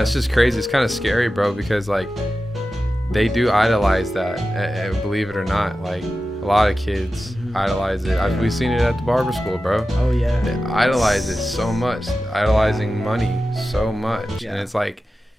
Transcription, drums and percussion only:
0.33 snare soft
0.51 brush sweep soft
0.51 kick soft
0.51 snare soft
1.06 kick soft
1.06 snare soft
1.06 hi-hat pedal soft
1.43 snare soft
1.61 brush sweep soft
1.61 kick soft
1.61 snare soft
2.16 kick soft
2.16 snare soft
2.16 hi-hat pedal soft
2.54 snare soft
2.72 brush sweep soft
2.72 kick soft
2.72 snare soft
3.27 hi-hat pedal soft
3.45 snare soft
3.63 snare medium
3.82 brush sweep soft
3.82 kick medium
3.82 snare soft
3.82 crash medium
4.36 kick soft
4.36 snare medium
4.36 hi-hat pedal medium
4.75 snare soft
4.92 brush sweep soft
4.92 kick soft
4.92 snare soft
5.46 kick soft
5.46 snare medium
5.46 hi-hat pedal medium
5.84 snare soft
6.01 brush sweep soft
6.01 kick soft
6.01 snare soft
6.56 kick soft
6.56 snare medium
6.56 hi-hat pedal medium
6.94 snare soft
7.12 brush sweep soft
7.12 kick soft
7.12 snare soft
7.67 kick soft
7.67 snare medium
7.67 hi-hat pedal medium
8.05 kick medium
8.05 ride medium
8.23 brush sweep soft
8.78 kick soft
8.78 snare soft
8.78 hi-hat pedal soft
9.16 snare soft
9.33 brush sweep soft
9.33 kick soft
9.33 snare soft
9.88 kick soft
9.88 snare medium
9.88 hi-hat pedal medium
10.27 snare soft
10.43 brush sweep soft
10.43 kick soft
10.43 snare soft
10.98 kick soft
10.98 snare soft
10.98 hi-hat pedal soft
11.36 snare soft
11.53 brush sweep medium
11.53 kick soft
11.53 snare soft
12.08 kick soft
12.08 snare medium
12.08 hi-hat pedal soft
12.46 kick medium
12.46 ride medium
12.63 brush sweep medium
13.18 kick soft
13.18 snare medium
13.18 hi-hat pedal soft
13.56 snare soft
13.73 brush sweep soft
13.73 kick soft
13.73 snare soft
14.28 kick soft
14.28 snare medium
14.28 hi-hat pedal medium

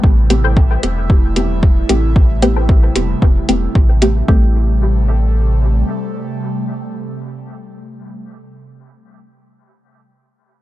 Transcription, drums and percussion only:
0.04 kick loud
0.30 closed hi-hat medium
0.57 kick loud
0.83 closed hi-hat medium
1.10 kick loud
1.36 closed hi-hat medium
1.63 kick loud
1.89 closed hi-hat medium
2.16 kick loud
2.42 closed hi-hat medium
2.69 kick loud
2.96 closed hi-hat medium
3.22 kick loud
3.49 closed hi-hat medium
3.75 kick loud
4.02 closed hi-hat medium
4.28 kick loud

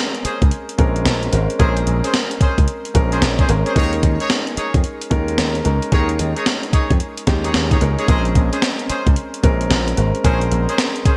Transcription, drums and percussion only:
0.15 closed hi-hat soft
0.25 closed hi-hat medium
0.42 kick loud
0.42 closed hi-hat soft
0.51 closed hi-hat medium
0.69 closed hi-hat medium
0.79 kick loud
0.79 closed hi-hat medium
0.96 closed hi-hat soft
1.05 snare loud
1.05 closed hi-hat medium
1.23 closed hi-hat soft
1.33 closed hi-hat medium
1.50 closed hi-hat soft
1.60 kick loud
1.60 closed hi-hat medium
1.77 closed hi-hat soft
1.87 closed hi-hat medium
2.04 closed hi-hat medium
2.14 snare loud
2.14 closed hi-hat medium
2.31 closed hi-hat soft
2.41 kick loud
2.41 closed hi-hat medium
2.58 kick medium
2.58 closed hi-hat soft
2.68 closed hi-hat medium
2.85 closed hi-hat medium
2.95 kick medium
2.95 closed hi-hat medium
3.12 closed hi-hat soft
3.22 snare medium
3.22 closed hi-hat medium
3.39 kick medium
3.39 closed hi-hat soft
3.49 closed hi-hat medium
3.66 closed hi-hat soft
3.76 kick loud
3.76 closed hi-hat medium
3.93 closed hi-hat soft
4.03 kick medium
4.03 closed hi-hat medium
4.20 closed hi-hat medium
4.30 snare loud
4.30 closed hi-hat medium
4.47 closed hi-hat soft
4.57 closed hi-hat medium
4.74 kick loud
4.74 closed hi-hat soft
4.84 closed hi-hat medium
5.01 closed hi-hat medium
5.11 kick loud
5.11 closed hi-hat medium
5.28 closed hi-hat soft
5.38 snare loud
5.38 closed hi-hat medium
5.55 closed hi-hat soft
5.65 closed hi-hat medium
5.82 closed hi-hat soft
5.92 kick loud
5.92 closed hi-hat medium
6.09 closed hi-hat soft
6.19 closed hi-hat medium
6.36 closed hi-hat medium
6.46 snare loud
6.46 closed hi-hat medium
6.63 closed hi-hat soft
6.73 kick loud
6.73 closed hi-hat medium
6.90 kick medium
6.90 closed hi-hat soft
7.00 closed hi-hat medium
7.17 closed hi-hat medium
7.27 kick medium
7.27 snare medium
7.27 closed hi-hat medium
7.44 closed hi-hat medium
7.54 snare loud
7.54 closed hi-hat medium
7.71 kick medium
7.71 closed hi-hat soft
7.81 closed hi-hat medium
7.99 closed hi-hat soft
8.08 kick loud
8.08 closed hi-hat medium
8.25 closed hi-hat soft
8.35 kick medium
8.35 closed hi-hat medium
8.53 closed hi-hat medium
8.62 snare loud
8.62 closed hi-hat medium
8.79 closed hi-hat soft
8.89 closed hi-hat medium
9.07 kick medium
9.07 closed hi-hat medium
9.16 closed hi-hat medium
9.34 closed hi-hat medium
9.44 kick loud
9.44 closed hi-hat medium
9.61 closed hi-hat medium
9.71 snare loud
9.71 closed hi-hat medium
9.88 closed hi-hat soft
9.97 closed hi-hat medium
10.15 closed hi-hat soft
10.24 kick loud
10.24 closed hi-hat medium
10.41 closed hi-hat soft
10.52 closed hi-hat medium
10.69 closed hi-hat medium
10.78 snare loud
10.78 closed hi-hat medium
10.96 closed hi-hat soft
11.05 kick loud
11.05 closed hi-hat medium

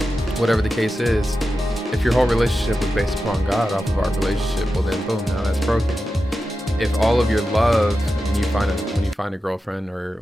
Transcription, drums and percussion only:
0.00 snare loud
0.00 closed hi-hat medium
0.00 cabasa soft
0.10 closed hi-hat soft
0.18 kick medium
0.18 closed hi-hat medium
0.27 snare soft
0.27 snare medium
0.36 closed hi-hat loud
0.36 closed hi-hat medium
0.36 cabasa medium
0.45 snare medium
0.45 snare soft
0.53 kick loud
0.53 closed hi-hat medium
0.71 snare loud
0.71 closed hi-hat medium
0.71 cabasa soft
0.80 snare soft
0.80 cabasa soft
0.89 closed hi-hat medium
0.98 closed hi-hat soft
0.98 cabasa soft
1.06 kick loud
1.06 closed hi-hat medium
1.06 closed hi-hat loud
1.06 cabasa soft
1.24 closed hi-hat medium
1.33 cabasa medium
1.41 snare loud
1.41 closed hi-hat medium
1.41 cabasa soft
1.50 closed hi-hat soft
1.59 closed hi-hat medium
1.59 open hi-hat medium
1.69 snare soft
1.76 closed hi-hat loud
1.76 closed hi-hat medium
1.76 cabasa soft
1.86 snare soft
1.94 kick loud
1.94 closed hi-hat medium
1.94 open hi-hat medium
2.11 snare loud
2.11 closed hi-hat medium
2.11 closed hi-hat loud
2.11 cabasa soft
2.21 snare soft
2.21 cabasa soft
2.29 closed hi-hat medium
2.38 closed hi-hat soft
2.38 cabasa soft
2.47 kick loud
2.47 closed hi-hat medium
2.47 cabasa soft
2.56 snare medium
2.64 closed hi-hat medium
2.73 snare medium
2.73 cabasa medium
2.81 snare loud
2.81 closed hi-hat medium
2.81 cabasa soft
2.91 closed hi-hat soft
2.99 kick medium
2.99 closed hi-hat medium
3.08 snare soft
3.08 snare medium
3.17 closed hi-hat medium
3.17 cabasa soft
3.25 snare medium
3.25 snare soft
3.34 kick loud
3.34 closed hi-hat medium
3.52 snare loud
3.52 closed hi-hat medium
3.52 cabasa soft
3.61 snare soft
3.61 cabasa soft
3.69 closed hi-hat medium
3.79 closed hi-hat soft
3.79 cabasa soft
3.87 kick loud
3.87 closed hi-hat medium
3.87 cabasa soft
4.04 closed hi-hat medium
4.14 cabasa medium
4.22 snare loud
4.22 closed hi-hat medium
4.22 cabasa soft
4.31 closed hi-hat soft
4.31 cabasa soft
4.40 closed hi-hat medium
4.40 open hi-hat medium
4.49 snare soft
4.57 closed hi-hat medium
4.57 cabasa soft
4.66 snare soft
4.74 kick loud
4.74 closed hi-hat medium
4.74 open hi-hat medium
4.92 snare loud
4.92 closed hi-hat medium
4.92 cabasa soft
5.01 snare soft
5.01 cabasa soft
5.10 closed hi-hat medium
5.19 closed hi-hat soft
5.19 cabasa soft
5.27 kick loud
5.27 closed hi-hat medium
5.27 cabasa soft
5.36 snare medium
5.45 closed hi-hat medium
5.54 snare soft
5.54 cabasa medium
5.62 snare loud
5.62 closed hi-hat medium
5.62 cabasa soft
5.71 closed hi-hat soft
5.80 kick medium
5.80 closed hi-hat medium
5.89 snare soft
5.89 snare medium
5.97 closed hi-hat medium
5.97 cabasa soft
6.06 snare soft
6.15 kick loud
6.15 closed hi-hat medium
6.32 snare loud
6.32 closed hi-hat medium
6.32 cabasa soft
6.41 snare soft
6.41 cabasa soft
6.50 closed hi-hat medium
6.59 closed hi-hat soft
6.59 cabasa soft
6.67 kick loud
6.67 closed hi-hat medium
6.67 cabasa medium
6.85 closed hi-hat medium
6.94 cabasa medium
7.03 snare loud
7.03 closed hi-hat medium
7.03 cabasa soft
7.12 closed hi-hat soft
7.20 closed hi-hat medium
7.20 open hi-hat medium
7.29 snare soft
7.37 closed hi-hat loud
7.37 closed hi-hat medium
7.37 cabasa medium
7.47 snare soft
7.55 kick loud
7.55 closed hi-hat medium
7.55 open hi-hat medium
7.73 snare loud
7.73 closed hi-hat medium
7.73 cabasa medium
7.82 snare soft
7.82 cabasa soft
7.90 closed hi-hat medium
8.00 closed hi-hat soft
8.00 cabasa soft
8.08 kick loud
8.08 closed hi-hat medium
8.08 closed hi-hat loud
8.08 cabasa medium
8.17 snare medium
8.26 closed hi-hat medium
8.34 snare medium
8.34 cabasa medium
8.43 snare loud
8.43 closed hi-hat medium
8.43 closed hi-hat loud
8.43 cabasa medium
8.52 closed hi-hat soft
8.60 kick medium
8.60 snare loud
8.60 closed hi-hat medium
8.70 snare soft
8.70 snare medium
8.77 closed hi-hat medium
8.77 closed hi-hat loud
8.77 cabasa medium
8.87 snare loud
8.87 snare soft
8.87 closed hi-hat medium
8.96 kick medium
8.96 snare soft
8.96 closed hi-hat medium
9.04 closed hi-hat medium

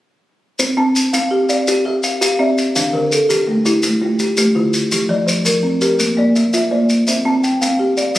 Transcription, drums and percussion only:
0.59 maracas medium
0.96 maracas medium
1.14 maracas medium
1.49 maracas soft
1.68 maracas medium
2.03 maracas medium
2.22 maracas medium
2.58 maracas medium
2.76 maracas medium
3.12 maracas medium
3.30 maracas medium
3.66 maracas medium
3.83 maracas medium
4.19 maracas medium
4.37 maracas medium
4.74 maracas medium
4.92 maracas medium
5.28 maracas medium
5.46 maracas medium
5.81 maracas medium
6.00 maracas medium
6.36 maracas medium
6.54 maracas medium
6.90 maracas medium
7.07 maracas medium
7.44 maracas medium
7.62 maracas medium
7.97 maracas soft
8.15 maracas medium

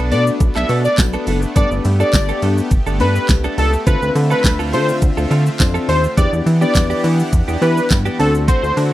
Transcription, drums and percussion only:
0.12 open hi-hat medium
0.12 shaker medium
0.27 shaker medium
0.40 kick loud
0.40 closed hi-hat medium
0.40 shaker medium
0.56 clap medium
0.56 shaker medium
0.69 open hi-hat medium
0.69 shaker soft
0.85 shaker medium
0.98 kick loud
0.98 snare loud
0.98 clap loud
0.98 closed hi-hat medium
0.98 tambourine loud
0.98 shaker medium
1.13 shaker medium
1.27 open hi-hat medium
1.27 shaker medium
1.42 shaker medium
1.56 kick loud
1.56 closed hi-hat medium
1.56 shaker medium
1.71 shaker medium
1.85 open hi-hat medium
1.85 shaker medium
2.00 shaker medium
2.13 kick loud
2.13 snare medium
2.13 clap loud
2.13 closed hi-hat medium
2.13 tambourine medium
2.13 shaker medium
2.29 shaker medium
2.42 open hi-hat medium
2.42 shaker medium
2.58 shaker medium
2.71 kick loud
2.71 closed hi-hat medium
2.71 shaker medium
2.87 shaker medium
3.00 open hi-hat medium
3.00 shaker soft
3.16 shaker medium
3.29 kick loud
3.29 snare loud
3.29 clap loud
3.29 closed hi-hat medium
3.29 tambourine medium
3.29 shaker medium
3.44 shaker medium
3.58 open hi-hat medium
3.58 shaker medium
3.73 shaker medium
3.87 kick loud
3.87 closed hi-hat medium
3.87 shaker medium
4.02 shaker medium
4.16 open hi-hat medium
4.16 shaker medium
4.31 shaker medium
4.44 kick loud
4.44 snare medium
4.44 clap loud
4.44 closed hi-hat medium
4.44 tambourine medium
4.44 shaker medium
4.60 shaker medium
4.73 open hi-hat medium
4.73 shaker medium
4.89 shaker medium
5.02 kick loud
5.02 closed hi-hat medium
5.02 shaker medium
5.18 shaker medium
5.31 open hi-hat medium
5.31 shaker medium
5.47 shaker medium
5.60 kick loud
5.60 snare loud
5.60 clap loud
5.60 closed hi-hat medium
5.60 tambourine loud
5.60 shaker medium
5.75 shaker medium
5.89 open hi-hat medium
5.89 shaker medium
6.04 shaker medium
6.17 kick loud
6.17 closed hi-hat medium
6.17 shaker medium
6.33 shaker medium
6.47 open hi-hat medium
6.47 shaker medium
6.62 shaker medium
6.75 kick loud
6.75 snare medium
6.75 clap loud
6.75 closed hi-hat medium
6.75 tambourine loud
6.75 shaker medium
6.90 shaker medium
7.04 open hi-hat medium
7.04 shaker medium
7.19 shaker medium
7.33 kick loud
7.33 closed hi-hat medium
7.33 shaker medium
7.48 shaker medium
7.62 open hi-hat medium
7.62 shaker medium
7.77 shaker medium
7.90 kick loud
7.90 snare loud
7.90 clap loud
7.90 closed hi-hat medium
7.90 tambourine loud
7.90 shaker medium
8.06 shaker medium
8.20 open hi-hat medium
8.20 shaker medium
8.35 shaker medium
8.48 kick loud
8.48 closed hi-hat medium
8.48 shaker medium
8.64 shaker medium
8.77 open hi-hat medium
8.77 shaker medium

